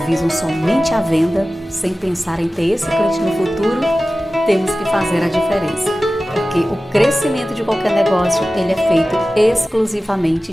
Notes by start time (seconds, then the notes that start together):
Already playing: B2 B3 D#4
0.12 C#4
0.29 F#2 D#4
0.49 F#4
0.63 E3 G#3 B3
0.67 E4
2.82 E3 G#3
2.88 B3 E4
3.27 F#4
3.45 A4
3.63 G#4
3.82 E4
3.99 D#4
4.33 E4
4.51 F#4
4.67 G#4
4.85 E4
4.92 B2 F#3
4.98 D#4 F#4
5.34 E4
5.52 G#4
5.68 F#4
5.86 G#4
6.02 A4
6.20 F#4
6.27 C3 F#3
6.33 D#4 G#4
6.94 C#3 E3
7.00 C#4 C#5
7.22 A4
7.38 G#4
7.71 F#4
7.89 E4
8.06 G#4
8.25 E4
8.33 A2 A3
8.39 C#4 F#4
8.77 E4
8.96 D#4
9.04 B2 F#3
9.10 B3 E4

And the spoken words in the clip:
visam somente a venda, sem pensar em ter esse cliente no futuro, temos que fazer a diferença. Porque o crescimento de qualquer negócio, ele é feito exclusivamente